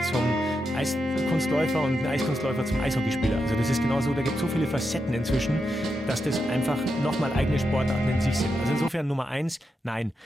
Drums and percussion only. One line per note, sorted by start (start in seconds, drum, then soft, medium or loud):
0.13 cross-stick medium
0.13 closed hi-hat medium
0.65 closed hi-hat medium
1.17 closed hi-hat medium
1.68 closed hi-hat medium
2.20 cross-stick medium
2.20 closed hi-hat medium
2.71 kick medium
2.71 closed hi-hat medium
3.23 kick medium
3.23 closed hi-hat medium
3.74 closed hi-hat soft
4.25 cross-stick medium
4.25 closed hi-hat medium
4.78 closed hi-hat medium
5.29 kick medium
5.29 snare soft
5.83 snare medium
6.08 snare medium
6.34 snare medium
6.86 snare medium
7.11 snare medium
7.35 kick loud
7.35 crash medium
7.88 closed hi-hat medium
8.39 snare loud
8.39 closed hi-hat medium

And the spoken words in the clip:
zum Eiskunstläufer und einen Eiskunstläufer zum Eishockeyspieler. Also das ist genauso. Da gibt es so viele Facetten inzwischen, dass das einfach nochmal eigene Sportarten in sich sind. Also insofern Nummer eins, nein.